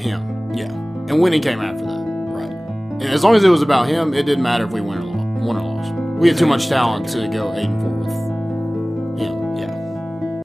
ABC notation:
X:1
M:6/8
L:1/16
Q:3/8=46
K:Am
V:1 name="Nylon-string guitar"
A,, C E E, C A, C E E, E E, E | A,, D F F, D A, D F F, F F, F | A,, C E E, C A, C E E, E E, E | A,, C E E, C A, C E E, E E, E |]